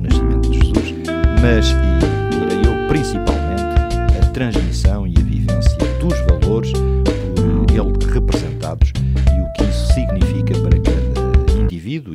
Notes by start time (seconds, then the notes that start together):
0.08 A1 B3 C4 E4, kick, closed hi-hat
0.14 G4
0.43 closed hi-hat
0.61 kick
0.74 E2, snare, closed hi-hat
1.05 E4, closed hi-hat
1.24 kick
1.37 C2, kick, closed hi-hat
1.70 closed hi-hat
2.00 G#1 G4, snare, closed hi-hat
2.30 G1 A#3 D4 F4, closed hi-hat
2.35 G#4
2.42 A4
2.50 closed hi-hat
2.64 G4, kick, closed hi-hat
2.96 closed hi-hat
3.15 F4
3.27 D2, snare, closed hi-hat
3.57 closed hi-hat
3.77 kick, closed hi-hat
3.90 A#1, closed hi-hat
4.09 kick, snare, closed hi-hat
4.22 kick, closed hi-hat
4.41 muted upright bass stroke
4.54 A#1, snare, closed hi-hat
4.85 kick, closed hi-hat
5.16 A1 C3 G3 B3, kick, closed hi-hat
5.48 D5, closed hi-hat
5.66 kick
5.79 B1 C5, snare, closed hi-hat
6.10 D5, closed hi-hat
6.29 C5, kick
6.42 C2 A4, kick, closed hi-hat
6.74 G4, closed hi-hat
7.05 G#1 B4, snare, closed hi-hat
7.36 G1 F3 A3 A#3 A4, closed hi-hat
7.68 G4, kick, closed hi-hat
8.01 closed hi-hat
8.32 A#1, snare, closed hi-hat
8.62 closed hi-hat
8.81 muted upright bass stroke, kick
8.95 C2, closed hi-hat
9.16 snare
9.27 E5, kick, closed hi-hat
9.45 muted upright bass stroke
9.58 A#1 D5, snare, closed hi-hat
9.89 E5, kick, closed hi-hat
10.09 D5
10.21 A1 G3 B3 C4 B4, kick, closed hi-hat
10.54 A4, closed hi-hat
10.72 kick
10.84 B1 B4, snare, closed hi-hat
11.15 G4, closed hi-hat
11.34 kick
11.48 A1 A4, kick, closed hi-hat